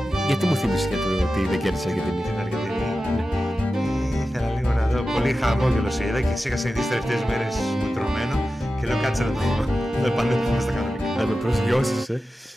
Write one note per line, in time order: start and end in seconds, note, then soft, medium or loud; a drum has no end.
0.00 0.10 D#4 medium
0.00 0.11 C5 medium
0.12 0.55 G2 medium
0.12 0.32 C3 medium
0.12 0.32 G3 medium
0.12 0.32 C4 medium
0.12 0.32 D#4 medium
0.12 0.37 G4 medium
0.12 0.32 G4 medium
0.12 0.38 D5 loud
0.40 0.50 C3 medium
0.40 0.50 G3 medium
0.40 0.50 C4 medium
0.40 0.50 D#4 medium
0.40 0.64 G4 medium
0.40 0.50 G4 medium
0.40 0.65 D5 medium
0.54 0.66 C4 soft
0.54 0.66 D#4 soft
0.54 0.65 G4 medium
0.64 1.07 G1 medium
0.64 0.84 D3 medium
0.64 0.84 G3 medium
0.64 0.84 A#3 medium
0.64 0.84 D4 medium
0.64 0.91 D4 medium
0.64 0.84 G4 medium
0.64 0.91 A#4 loud
0.90 1.01 D3 medium
0.90 1.02 G3 medium
0.90 1.02 A#3 medium
0.90 1.02 D4 loud
0.90 1.02 G4 loud
0.90 1.21 G4 medium
0.90 1.23 D5 medium
1.18 1.61 D2 medium
1.18 1.37 D3 medium
1.18 1.37 G3 medium
1.18 1.37 A#3 medium
1.18 1.37 D4 medium
1.18 1.37 G4 medium
1.18 1.46 G4 medium
1.18 1.47 C5 medium
1.44 1.55 D3 medium
1.44 1.55 G3 medium
1.44 1.55 A#3 medium
1.44 1.55 D4 medium
1.44 1.60 D4 medium
1.44 1.56 G4 medium
1.44 1.60 A#4 medium
1.59 1.71 A#3 soft
1.59 2.48 C4 medium
1.59 1.71 D4 medium
1.59 1.71 G4 medium
1.59 2.49 A4 medium
1.71 2.14 D2 medium
1.71 1.89 D3 medium
1.71 1.90 A3 medium
1.71 1.90 C4 medium
1.71 1.90 F#4 medium
1.71 1.90 A4 medium
1.98 2.09 D3 medium
1.98 2.08 A3 medium
1.98 2.09 C4 medium
1.98 2.09 F#4 medium
1.98 2.09 A4 medium
2.24 2.67 A1 medium
2.24 2.43 D3 medium
2.24 2.43 A3 medium
2.24 2.43 C4 medium
2.24 2.43 F#4 medium
2.24 2.43 A4 medium
2.51 2.62 D3 medium
2.51 2.62 A3 medium
2.51 2.62 C4 medium
2.51 2.66 D4 medium
2.51 2.65 F#4 medium
2.51 2.62 F#4 medium
2.51 2.62 A4 medium
2.65 2.99 A#3 medium
2.65 2.78 C4 soft
2.65 2.97 D4 medium
2.65 2.78 F#4 medium
2.65 2.78 A4 medium
2.78 3.04 D2 medium
2.78 2.97 D3 medium
2.78 2.96 G3 medium
2.78 2.96 A#3 medium
2.78 2.97 D4 medium
2.78 2.97 G4 medium
2.95 3.23 A3 medium
2.95 3.20 C4 medium
3.04 3.30 D#2 medium
3.04 3.15 D3 medium
3.04 3.14 G3 medium
3.04 3.15 A#3 medium
3.04 3.15 D4 medium
3.04 3.15 G4 medium
3.18 3.59 A#3 medium
3.18 3.57 D4 medium
3.32 3.57 F2 medium
3.32 3.50 D3 medium
3.32 3.50 G3 medium
3.32 3.50 A#3 medium
3.32 3.50 D4 medium
3.32 3.50 G4 medium
3.58 3.83 G2 medium
3.58 3.68 D3 medium
3.58 3.68 G3 medium
3.58 3.68 A#3 medium
3.58 3.68 D4 medium
3.58 3.69 G4 medium
3.72 3.85 A#3 soft
3.72 4.22 C4 medium
3.72 3.85 D4 medium
3.72 4.21 D#4 medium
3.72 3.84 G4 medium
3.85 4.10 C2 medium
3.85 4.03 C3 medium
3.85 4.03 G3 medium
3.85 4.03 C4 medium
3.85 4.03 D#4 medium
3.85 4.03 G4 medium
4.11 4.37 D2 medium
4.11 4.21 C3 medium
4.11 4.22 G3 medium
4.11 4.22 C4 medium
4.11 4.22 D#4 medium
4.11 4.22 G4 medium
4.38 4.64 A#1 medium
4.38 4.56 C3 medium
4.38 4.56 G3 medium
4.38 4.56 C4 medium
4.38 4.56 D#4 medium
4.38 4.56 G4 medium
4.64 4.90 C2 medium
4.64 4.74 C3 medium
4.64 4.74 G3 medium
4.64 4.74 C4 medium
4.64 4.74 D#4 medium
4.64 4.75 G4 medium
4.79 4.90 C4 soft
4.79 4.90 D#4 medium
4.79 4.90 G4 medium
4.90 5.16 G1 medium
4.90 5.08 D3 medium
4.90 5.09 G3 medium
4.90 5.09 A#3 medium
4.90 5.09 D4 medium
4.90 5.09 G4 medium
5.06 5.21 D4 loud
5.06 5.20 F4 medium
5.17 5.43 A#1 medium
5.17 5.27 D3 medium
5.17 5.27 G3 medium
5.17 5.28 A#3 medium
5.17 5.33 A#3 medium
5.17 5.28 D4 medium
5.17 5.31 D4 medium
5.17 5.28 G4 medium
5.31 5.44 C4 medium
5.31 5.42 D#4 medium
5.44 5.69 C2 medium
5.44 5.62 D3 medium
5.44 5.62 G3 medium
5.44 5.62 A#3 medium
5.44 5.62 D4 medium
5.44 5.52 D4 loud
5.44 5.50 G4 medium
5.44 5.62 G4 medium
5.57 5.84 C4 medium
5.57 5.82 G4 medium
5.70 5.96 D2 medium
5.70 5.80 D3 medium
5.70 5.80 G3 medium
5.70 5.81 A#3 loud
5.70 5.81 D4 medium
5.70 5.81 G4 medium
5.84 6.35 A#3 medium
5.84 5.97 A#3 soft
5.84 6.34 D4 medium
5.84 5.97 D4 medium
5.84 5.96 G4 medium
5.96 6.22 A#1 medium
5.96 6.15 D3 medium
5.96 6.15 G3 medium
5.96 6.15 A#3 medium
5.96 6.15 D4 medium
5.96 6.15 G4 medium
6.23 6.37 D#2 medium
6.23 6.33 D3 medium
6.23 6.33 G3 medium
6.23 6.33 A#3 medium
6.23 6.33 D4 loud
6.23 6.33 G4 medium
6.38 muted upright bass stroke soft
6.49 6.63 D2 medium
6.49 6.68 D3 medium
6.49 6.68 G3 medium
6.49 6.68 A#3 medium
6.49 6.68 D4 medium
6.49 6.68 G4 medium
6.64 muted upright bass stroke soft
6.75 6.86 D3 medium
6.75 7.01 D3 medium
6.75 6.86 G3 medium
6.75 6.86 A#3 medium
6.75 6.86 D4 medium
6.75 7.01 D4 medium
6.75 6.86 G4 medium
6.75 7.01 G4 medium
6.91 7.03 A#3 soft
6.91 7.03 D4 soft
6.91 7.02 G4 medium
7.01 7.27 C3 medium
7.01 7.21 C3 medium
7.01 7.21 G3 medium
7.01 7.25 A#3 medium
7.01 7.21 C4 medium
7.01 7.22 D#4 medium
7.01 7.21 D#4 medium
7.01 7.21 G4 medium
7.21 7.61 A3 medium
7.21 7.58 C4 medium
7.27 7.54 A2 medium
7.27 7.39 C3 medium
7.27 7.39 G3 medium
7.27 7.39 C4 medium
7.27 7.39 D#4 medium
7.27 7.39 G4 medium
7.54 7.81 G2 medium
7.54 7.73 C3 medium
7.54 7.74 G3 medium
7.54 7.74 C4 medium
7.54 7.74 D#4 medium
7.54 7.83 D#4 medium
7.54 7.74 G4 medium
7.60 7.84 C4 loud
7.80 8.07 F2 medium
7.80 7.91 C3 medium
7.80 7.91 G3 medium
7.80 7.91 C4 medium
7.80 7.91 D#4 medium
7.80 7.92 G4 medium
7.95 8.06 C4 soft
7.95 8.06 D#4 medium
7.95 8.06 G4 medium
7.95 8.47 G4 medium
8.00 8.48 D4 medium
8.06 8.33 D#2 medium
8.06 8.25 C3 medium
8.06 8.26 G3 medium
8.06 8.26 C4 medium
8.06 8.26 D#4 medium
8.06 8.26 G4 medium
8.33 8.60 D2 medium
8.33 8.44 C3 medium
8.33 8.44 G3 medium
8.33 8.44 C4 medium
8.33 8.44 D#4 medium
8.33 8.44 G4 medium
8.60 8.87 C2 medium
8.60 8.79 C3 medium
8.60 8.79 G3 medium
8.60 8.79 C4 medium
8.60 8.79 D#4 medium
8.60 8.79 G4 medium
8.86 9.13 A1 medium
8.86 8.97 C3 medium
8.86 8.97 G3 medium
8.86 8.98 C4 medium
8.86 8.98 D#4 medium
8.86 8.98 G4 medium
8.86 9.13 G4 medium
8.90 9.14 D#4 medium
9.01 9.14 C4 soft
9.01 9.14 D#4 medium
9.01 9.13 G4 medium
9.13 9.39 G1 medium
9.13 9.32 D3 medium
9.13 9.32 G3 medium
9.13 9.33 A#3 medium
9.13 9.29 A#3 medium
9.13 9.33 D4 medium
9.13 9.27 D4 medium
9.13 9.33 G4 medium
9.25 9.37 C4 medium
9.25 9.34 D#4 medium
9.33 9.60 D4 medium
9.33 9.59 F4 medium
9.39 9.66 F1 medium
9.39 9.51 D3 medium
9.39 9.51 G3 medium
9.39 9.51 A#3 medium
9.39 9.51 D4 medium
9.39 9.51 G4 loud
9.57 9.69 C4 medium
9.57 9.68 D#4 medium
9.66 9.80 G1 medium
9.66 9.85 D3 medium
9.66 9.85 G3 medium
9.66 9.85 A#3 medium
9.66 9.85 D4 medium
9.66 10.97 D4 medium
9.66 9.86 G4 medium
9.70 10.97 A#3 loud
9.93 10.18 A1 medium
9.93 10.04 D3 medium
9.93 10.04 G3 medium
9.93 10.04 A#3 medium
9.93 10.04 D4 medium
9.93 10.04 G4 medium
10.08 10.18 A#3 soft
10.08 10.18 D4 medium
10.08 10.19 G4 medium
10.19 10.45 A#1 medium
10.19 10.38 D3 medium
10.19 10.38 G3 medium
10.19 10.38 A#3 medium
10.19 10.38 D4 medium
10.19 10.38 G4 medium
10.45 10.71 C2 medium
10.45 10.56 D3 medium
10.45 10.56 G3 medium
10.45 10.57 A#3 medium
10.45 10.57 D4 medium
10.45 10.57 G4 medium
10.72 10.98 D2 medium
10.72 10.91 D3 medium
10.72 10.91 G3 medium
10.72 10.91 A#3 medium
10.72 10.91 D4 medium
10.72 10.92 G4 medium
10.99 11.25 F2 medium
10.99 11.10 D3 medium
10.99 11.10 G3 medium
10.99 11.10 A#3 medium
10.99 11.10 D4 medium
10.99 11.17 D4 medium
10.99 11.10 G4 medium
10.99 11.17 G4 medium
11.14 11.26 A#3 soft
11.14 11.45 C4 medium
11.14 11.26 D4 soft
11.14 11.45 F#4 medium
11.14 11.25 G4 medium
11.25 11.39 F#2 medium
11.25 11.44 D3 medium
11.25 11.45 A3 medium
11.25 11.45 C4 medium
11.25 11.45 F#4 medium
11.25 11.45 A4 medium
11.40 muted upright bass stroke soft
11.45 11.78 A#3 medium
11.45 11.78 D4 medium
11.52 11.78 G2 medium
11.52 11.63 D3 medium
11.52 11.63 A3 medium
11.52 11.63 C4 medium
11.52 11.63 F#4 medium
11.52 11.63 A4 medium
11.78 12.05 A2 medium
11.78 11.97 D3 medium
11.78 11.98 A3 medium
11.78 11.98 C4 medium
11.78 12.06 C4 medium
11.78 11.98 F#4 medium
11.78 12.05 F#4 medium
11.78 11.98 A4 medium